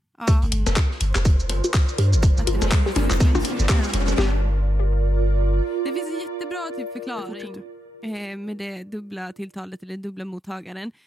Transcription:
0.28 ambient pad F4, synth arpeggio sound G4, synth texture C5, kick, closed hi-hat, riser, shaker
0.42 sub bass G1, closed hi-hat
0.52 sub bass G1, closed hi-hat
0.60 ambient pad A#4
0.67 sub bass F1, snare, closed hi-hat, percussion blips, shaker
0.76 synth arpeggio sound F4, kick, snare, clap, closed hi-hat, shaker
0.91 ambient pad D5, snare
1.00 sub bass G1, closed hi-hat
1.15 sub bass F1, synth arpeggio sound G4, snare, clap, percussion blips, shaker
1.25 kick, closed hi-hat, shaker
1.40 shaker
1.49 sub bass G1, closed hi-hat, percussion blips
1.64 synth arpeggio sound F4, shaker
1.74 kick, snare, clap, closed hi-hat, shaker
1.89 shaker
1.98 sub bass G2, synth arpeggio sound G4, closed hi-hat
2.13 sub bass F1, shaker
2.23 kick, closed hi-hat, shaker
2.37 sub bass G1, shaker
2.47 sub bass G1, synth arpeggio sound F4, closed hi-hat
2.60 sub bass F1, snare, closed hi-hat, percussion blips, shaker
2.71 kick, snare, clap, closed hi-hat, shaker
2.86 synth arpeggio sound G4, snare
2.95 sub bass G1, snare, closed hi-hat, percussion blips
3.10 sub bass F1, clap, percussion blips, shaker
3.20 kick, closed hi-hat, shaker
3.35 sub bass G1, synth arpeggio sound F4, percussion blips, shaker
3.45 closed hi-hat
3.59 sub bass G1, shaker
3.69 synth arpeggio sound G4, kick, snare, clap, closed hi-hat, open hi-hat, shaker
3.84 shaker
3.93 sub bass F1, closed hi-hat
4.08 percussion blips, shaker
4.18 sub bass G1, ambient pad F4, synth arpeggio sound G4, snare
4.27 ambient pad A#4
4.35 ambient pad D5

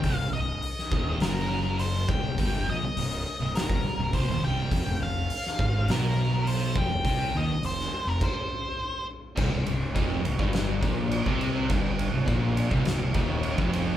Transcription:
Already playing: lead electric guitar G5
0.02 fingered electric bass C1, distorted electric guitar C2, kick, open hi-hat
0.17 fingered electric bass C1, distorted electric guitar C2, lead electric guitar F5
0.33 fingered electric bass C1, distorted electric guitar C2, lead electric guitar D#5
0.62 open hi-hat
0.79 snare
0.91 fingered electric bass D#1, distorted electric guitar D#2, kick
1.20 fingered electric bass F#1, distorted electric guitar F#2, lead electric guitar A#4, snare, open hi-hat
1.79 lead electric guitar C5, open hi-hat
2.08 fingered electric bass C1, distorted electric guitar C2, lead electric guitar G5, kick
2.23 fingered electric bass C1, distorted electric guitar C2
2.38 fingered electric bass G1, distorted electric guitar G2, kick, open hi-hat
2.67 fingered electric bass A#1, distorted electric guitar A#2, lead electric guitar D#5
2.82 muted distorted electric guitar stroke, muted fingered electric bass stroke
2.96 fingered electric bass C1, distorted electric guitar C2, open hi-hat
3.40 fingered electric bass C1, distorted electric guitar C2
3.55 lead electric guitar A#4, snare, open hi-hat
3.70 fingered electric bass G1, distorted electric guitar G2, kick
3.83 muted distorted electric guitar stroke, muted fingered electric bass stroke
3.98 fingered electric bass C1, distorted electric guitar C2
4.12 fingered electric bass C1, distorted electric guitar C2, lead electric guitar C5, kick, open hi-hat
4.27 fingered electric bass D#1, distorted electric guitar D#2
4.42 fingered electric bass C1, distorted electric guitar C2, lead electric guitar G5
4.71 fingered electric bass F1, distorted electric guitar F2, kick, open hi-hat
4.85 fingered electric bass F1, distorted electric guitar F2
5.00 fingered electric bass F1, distorted electric guitar F2, lead electric guitar F5
5.30 open hi-hat
5.46 snare
5.59 fingered electric bass G#1, distorted electric guitar G#2, kick
5.88 fingered electric bass B1, distorted electric guitar B2, lead electric guitar A#4, snare, open hi-hat
6.47 lead electric guitar C5, open hi-hat
6.76 fingered electric bass F1, distorted electric guitar F2, lead electric guitar G5, kick
6.90 fingered electric bass F1, distorted electric guitar F2
7.05 fingered electric bass C2, distorted electric guitar C3, kick, open hi-hat
7.34 fingered electric bass D#2, distorted electric guitar D#3, lead electric guitar D#5
7.47 muted distorted electric guitar stroke, muted fingered electric bass stroke
7.62 fingered electric bass F1, distorted electric guitar F2, lead electric guitar C5, open hi-hat
7.80 snare
8.06 fingered electric bass F1, distorted electric guitar F2, lead electric guitar A#4
8.21 lead electric guitar C5, kick, crash
9.37 fingered electric bass C1, distorted electric guitar C2, kick, crash
9.53 fingered electric bass C1, distorted electric guitar C2
9.67 fingered electric bass C1, distorted electric guitar C2, ride
9.96 fingered electric bass F1, distorted electric guitar F2, kick, ride
10.24 fingered electric bass C1, distorted electric guitar C2, ride
10.39 fingered electric bass G1, distorted electric guitar G2, kick
10.53 snare, ride
10.82 fingered electric bass A#1, distorted electric guitar A#2, kick, ride
11.11 ride
11.26 fingered electric bass C2, distorted electric guitar C3, kick
11.41 ride
11.70 fingered electric bass G1, distorted electric guitar G2, kick, ride
11.99 ride
12.14 fingered electric bass C1, distorted electric guitar C2
12.27 fingered electric bass A#1, distorted electric guitar A#2, kick, ride
12.57 ride
12.71 fingered electric bass C1, distorted electric guitar C2, kick
12.85 fingered electric bass C1, distorted electric guitar C2, snare, ride
13.00 fingered electric bass C1, distorted electric guitar C2
13.14 fingered electric bass D#1, distorted electric guitar D#2, kick, ride
13.43 ride
13.58 fingered electric bass F1, distorted electric guitar F2, kick
13.73 ride

